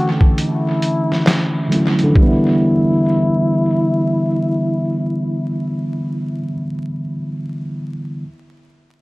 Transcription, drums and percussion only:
0.21 kick medium
0.38 closed hi-hat medium
0.82 closed hi-hat medium
1.12 snare soft
1.27 snare medium
1.27 clap medium
1.27 closed hi-hat medium
1.72 closed hi-hat medium
1.99 closed hi-hat soft
2.16 kick loud

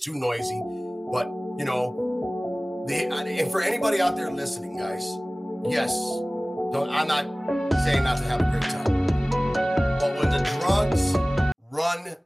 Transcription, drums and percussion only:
7.71 kick loud
7.71 closed hi-hat medium
7.71 crash loud
7.94 kick loud
7.94 closed hi-hat medium
8.17 closed hi-hat medium
8.40 kick loud
8.63 clap loud
8.63 closed hi-hat medium
8.86 kick medium
8.86 closed hi-hat medium
9.08 kick loud
9.08 closed hi-hat medium
9.32 closed hi-hat medium
9.54 closed hi-hat medium
9.77 kick loud
10.00 closed hi-hat medium
10.23 kick loud
10.23 closed hi-hat medium
10.31 closed hi-hat medium
10.35 cross-stick medium
10.35 closed hi-hat medium
10.46 clap loud
10.46 closed hi-hat medium
10.54 closed hi-hat medium
10.61 closed hi-hat medium
10.69 kick medium
10.69 closed hi-hat medium
10.92 kick medium
10.92 closed hi-hat soft
10.99 closed hi-hat medium
11.07 closed hi-hat medium
11.15 kick loud
11.15 closed hi-hat medium
11.38 kick loud
11.38 closed hi-hat medium

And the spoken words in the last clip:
too noisy. But you know, the and for anybody out there listening, guys, yes, don't. I'm not saying not to have a great time, but when the drugs run